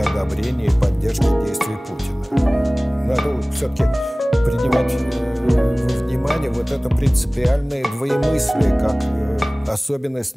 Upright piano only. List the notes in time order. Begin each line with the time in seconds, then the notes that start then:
Already playing: C#3 A#3 E4 D#5
1.18 C#3 A#3
1.23 E4 G#4
1.32 A#4
2.32 C#3
2.36 B3
2.41 E4
2.46 D5
2.52 D#5
4.69 C3 B3
4.73 E4 D5
5.43 B2
5.48 A#3
5.53 D#4
5.57 C#5
8.09 G#4 B4
8.22 B4 D#5
8.49 D#5 F#5
8.55 C#3
8.60 B3
8.64 E4
8.69 D#5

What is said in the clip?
одобрения и поддержки действий Путина. Надо все-таки принимать э, во внимание вот это принципиальное двоемыслие как э, особенность